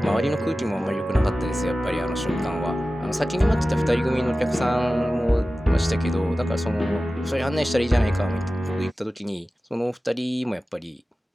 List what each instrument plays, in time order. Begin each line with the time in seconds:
Already playing: grand piano F#2, string section A#2 C#3 F#3, steel-string acoustic guitar F#3 F#4
0.03 felt piano A#3 C#4 F#4, steel-string acoustic guitar C#4, flugelhorn C#5, snare, ride
0.39 felt piano A#3 C#4 F#4, steel-string acoustic guitar A#3, ride
0.77 felt piano A#3 C#4 F#4, steel-string acoustic guitar C#4, flugelhorn C#5, ride
1.14 grand piano B1, string section D#3 B3, steel-string acoustic guitar B3 F#4, felt piano B3 D#4 F#4, kick, ride
1.18 flugelhorn B4
1.52 steel-string acoustic guitar B3, felt piano B3 D#4 F#4, ride
1.90 felt piano B3 D#4 F#4, steel-string acoustic guitar F#4, ride
2.27 felt piano B3 D#4 F#4, steel-string acoustic guitar D#4, flugelhorn G#4, snare, ride
2.65 steel-string acoustic guitar B3, felt piano B3 D#4 F#4, ride
3.03 felt piano B3 D#4 F#4, steel-string acoustic guitar D#4, flugelhorn G#4, ride
3.39 grand piano D#2, steel-string acoustic guitar F#3 F#4, felt piano A#3 D#4 F#4, string section A#3, flugelhorn A#4, kick, ride
3.76 felt piano A#3 D#4 F#4, steel-string acoustic guitar A#3, ride
4.14 felt piano A#3 D#4 F#4, steel-string acoustic guitar F#4, snare, ride
4.18 flugelhorn D#5
4.52 felt piano A#3 D#4 F#4, steel-string acoustic guitar D#4, flugelhorn D#5, snare, ride
4.90 felt piano A#3 D#4 F#4, steel-string acoustic guitar A#3, ride
5.27 felt piano A#3 D#4 F#4, steel-string acoustic guitar D#4, kick, ride
5.66 grand piano E2, steel-string acoustic guitar E3 G#4, string section E3 G#3 B3, felt piano B3 E4 G#4, kick, ride
6.04 felt piano B3 E4 G#4, steel-string acoustic guitar B3, ride
6.41 felt piano B3 E4 G#4, steel-string acoustic guitar G#4, ride
6.78 felt piano B3 E4 G#4, steel-string acoustic guitar E4, snare, ride
7.16 steel-string acoustic guitar B3, felt piano B3 E4 G#4, ride
7.53 felt piano B3 E4 G#4, steel-string acoustic guitar E4, ride
7.91 grand piano F#2, string section C#3 F#3 A#3, steel-string acoustic guitar F#3 F#4, felt piano A#3 C#4 F#4, kick, ride
8.28 felt piano A#3 C#4 F#4, steel-string acoustic guitar A#3, ride
8.66 felt piano A#3 C#4 F#4, steel-string acoustic guitar F#4, snare, ride